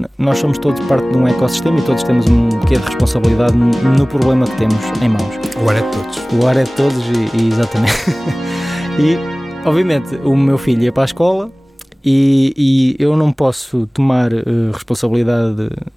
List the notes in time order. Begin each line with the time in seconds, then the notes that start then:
0.31 F3 A#3 C#4 F4 A#4, snare
0.68 A#3 C#4 F4 C#5
0.80 snare
0.92 A#3 C#4 F4 A#4
1.29 A#3 C#4 F4 A#4, snare
1.66 A#3 C#4 F4 A#4
1.78 snare
1.90 A#3 C#4 F4 A#4
2.27 F#3 A#3 D#4 F#4 A#4, kick, snare, closed hi-hat
2.51 closed hi-hat
2.63 A#3 D#4 F#4 A#4, kick
2.75 snare, closed hi-hat
2.88 A#3 D#4 F#4 A#4, closed hi-hat
3.00 kick, closed hi-hat
3.24 A#3 D#4 F#4 A#4, kick, snare, closed hi-hat
3.49 kick, closed hi-hat
3.61 A#3 D#4 F#4 A#4
3.73 snare, closed hi-hat
3.85 A#3 D#4 F#4 A#4
3.97 kick, closed hi-hat
4.21 C4 D#4 F#4 C5, kick, snare, closed hi-hat
4.46 snare, closed hi-hat
4.58 C4 D#4 F#4 C5, kick
4.70 snare, closed hi-hat
4.83 C4 D#4 F#4 C5, closed hi-hat
4.95 kick, snare, closed hi-hat
5.19 C4 D#4 F#4 C5, kick, snare, closed hi-hat
5.43 kick, snare, closed hi-hat
5.56 C4 D#4 F#4 C5
5.68 snare, closed hi-hat
5.80 C4 D#4 F#4 C5
5.93 snare, closed hi-hat
6.17 G#3 C4 D#4 G#4 A#4, kick, snare, closed hi-hat
6.29 snare
6.41 snare, closed hi-hat
6.53 C4 D#4 G#4 A#4, kick, snare
6.66 snare, closed hi-hat
6.78 C4 D#4 G#4 A#4, snare, closed hi-hat
6.90 kick, snare, closed hi-hat
7.02 snare
7.14 C4 D#4 G#4 A#4, kick, snare, closed hi-hat
7.27 snare
7.39 kick, snare, closed hi-hat
7.51 C4 D#4 G#4 A#4, snare, closed hi-hat
7.63 snare, closed hi-hat
7.75 C4 D#4 G#4 A#4, snare
7.86 F3 A#3 C#4 F4 A#4, kick, crash
7.90 A#4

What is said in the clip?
Nós somos todos parte de um ecossistema e todos temos um quê de responsabilidade no problema que temos em mãos. O ar é de todos. O ar é de todos, e, e exatamente. e, obviamente, o meu filho ia para a escola e, e eu não posso tomar uh, responsabilidade